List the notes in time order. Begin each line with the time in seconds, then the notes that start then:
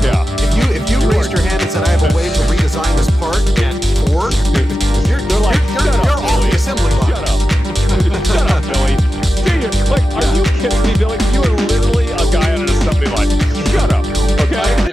Already playing: G3 A3 D4 G4 D5 E5
0.02 C3, closed hi-hat, tambourine
0.13 G2, kick, closed hi-hat, tambourine
0.27 G2, closed hi-hat, tambourine
0.38 G1 G3, open hi-hat, tambourine
0.51 G2, closed hi-hat, tambourine
0.62 F2, kick, clap, closed hi-hat, tambourine
0.76 C3, closed hi-hat, tambourine
0.87 G1 G2, open hi-hat, tambourine
1.01 C3, closed hi-hat, tambourine
1.12 G3, kick, closed hi-hat, tambourine
1.25 G2, closed hi-hat, tambourine
1.36 F1 G3, kick, open hi-hat, tambourine
1.50 D3, closed hi-hat, tambourine
1.61 G2, clap, closed hi-hat, tambourine
1.74 G2, closed hi-hat, tambourine
1.85 D2 G2, open hi-hat, tambourine
1.99 C3, closed hi-hat, tambourine
2.10 G2 G3 D4 F4 G4 A#4, kick, closed hi-hat, crash, tambourine
2.24 G1, closed hi-hat, tambourine
2.35 G1 A#2, open hi-hat, tambourine
2.48 G3, closed hi-hat, tambourine
2.55 G2 D5, kick, clap, closed hi-hat
2.60 tambourine
2.73 G3, closed hi-hat, tambourine
2.84 G1 G2 A#3 D4 F4 G4, open hi-hat, tambourine
2.93 A#5
2.97 G2, closed hi-hat, tambourine
3.08 G3, kick, closed hi-hat, tambourine
3.22 G1, closed hi-hat, tambourine
3.33 G1 G2, open hi-hat, tambourine
3.47 G3, closed hi-hat, tambourine
3.58 A2 F4, kick, clap, closed hi-hat, tambourine
3.71 G3, closed hi-hat, tambourine
3.82 G1 G2, open hi-hat, tambourine
3.96 G2, closed hi-hat, tambourine
4.07 G2, kick, closed hi-hat, tambourine
4.20 G1, closed hi-hat, tambourine
4.31 G1 A#2, open hi-hat, tambourine
4.45 G3 D4, closed hi-hat, tambourine
4.56 G2 D4, kick, clap, closed hi-hat, tambourine
4.70 G3, closed hi-hat, tambourine
4.80 G1 G2 A#3 D4 F4 G4, open hi-hat, tambourine
4.94 G2, closed hi-hat, tambourine
5.05 G3, kick, closed hi-hat, tambourine
5.19 G1, closed hi-hat, tambourine
5.30 G1 G2, open hi-hat, tambourine
5.43 G3, closed hi-hat, tambourine
5.54 A2, kick, clap, closed hi-hat, tambourine
5.68 G3, closed hi-hat, tambourine
5.79 G1 G2, open hi-hat, tambourine
5.92 G2, closed hi-hat, tambourine
6.03 G2, kick, closed hi-hat, tambourine
6.17 G1, closed hi-hat, tambourine
6.28 G1 A#2, open hi-hat, tambourine
6.42 G3, closed hi-hat, tambourine
6.53 G2, kick, clap, closed hi-hat, tambourine
6.66 G3, closed hi-hat, tambourine
6.77 G1 G2 A#3 D4 F4 G4, open hi-hat, tambourine
6.86 G5
6.91 G2, closed hi-hat, tambourine
7.02 G3, kick, closed hi-hat, tambourine
7.15 G1, closed hi-hat, tambourine
7.26 G1 G2, open hi-hat, tambourine
7.40 G3, closed hi-hat, tambourine
7.51 A2, kick, clap, closed hi-hat, tambourine
7.65 G3, closed hi-hat, tambourine
7.76 G1 G2, open hi-hat, tambourine
7.89 G2, closed hi-hat, tambourine
8.00 G2, kick, closed hi-hat, tambourine
8.14 G1, closed hi-hat, tambourine
8.25 G1 A#2, open hi-hat, tambourine
8.38 G3, closed hi-hat, tambourine
8.49 G2, kick, clap, closed hi-hat, tambourine
8.63 G3, closed hi-hat, tambourine
8.74 G1 G2 A#3 D4 F4 G4, open hi-hat, tambourine
8.88 G2, closed hi-hat, tambourine
8.98 G3, kick, closed hi-hat, tambourine
9.12 G1, closed hi-hat, tambourine
9.23 G1 G2, kick, open hi-hat, tambourine
9.37 G3, closed hi-hat, tambourine
9.48 A2 A#3 D4 F4 G4, kick, clap, closed hi-hat, tambourine
9.61 G3, closed hi-hat, tambourine
9.72 G1 G2, open hi-hat, tambourine
9.86 G2, closed hi-hat, tambourine
9.97 G2 A4, kick, closed hi-hat, tambourine
10.11 G1, closed hi-hat, tambourine
10.21 G1 A#2, open hi-hat, tambourine
10.35 G3, closed hi-hat, tambourine
10.46 G2, kick, clap, closed hi-hat, tambourine
10.60 G3, closed hi-hat, tambourine
10.71 G1 G2 A#3 D4 F4 G4, open hi-hat, tambourine
10.84 G2, snare, closed hi-hat, tambourine
10.95 G3, kick, closed hi-hat, tambourine
11.09 G1, closed hi-hat, tambourine
11.20 G1 G2, snare, open hi-hat, tambourine
11.33 G3, closed hi-hat, tambourine
11.44 A2 F4, kick, clap, closed hi-hat, tambourine
11.58 G3, snare, closed hi-hat, tambourine
11.69 G1 G2, open hi-hat, tambourine
11.83 G2, closed hi-hat, tambourine
11.94 G2, kick, closed hi-hat, tambourine
12.07 G1, closed hi-hat, tambourine
12.18 G1 A#2, open hi-hat, tambourine
12.32 G3 F4, closed hi-hat, tambourine
12.43 G2, kick, clap, closed hi-hat, tambourine
12.56 G3, closed hi-hat, tambourine
12.67 G1 G2 A#3 D4 F4 G4, open hi-hat, tambourine
12.81 G2, snare, closed hi-hat, tambourine
12.92 G3, kick, closed hi-hat, tambourine
13.06 G1, snare, closed hi-hat, tambourine
13.16 G1 G2 D4, open hi-hat, tambourine
13.30 G3, closed hi-hat, tambourine
13.41 A2, kick, clap, closed hi-hat, tambourine
13.55 G3, closed hi-hat, tambourine
13.66 G1 G2, snare, open hi-hat, tambourine
13.79 G2, closed hi-hat, tambourine
13.90 G2, kick, closed hi-hat, tambourine
14.04 G1, closed hi-hat, tambourine
14.15 G1 A#2, open hi-hat, tambourine
14.28 G3, closed hi-hat, tambourine
14.39 G2, kick, clap, closed hi-hat, tambourine
14.53 G3, closed hi-hat, tambourine
14.64 G1 G2 A#3 D4 F4 G4, open hi-hat, tambourine
14.78 G2, snare, closed hi-hat, tambourine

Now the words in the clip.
Yeah. If you if you, you raised are... your hand and said i have a way to redesign this part at ford you're, They're like, you're, Shut you're, up, you're off the assembly line. Shut up. Shut up billy. Do you like are yeah. you kidding me billy? You are literally a guy on an assembly line. Shut up okay? I, agree.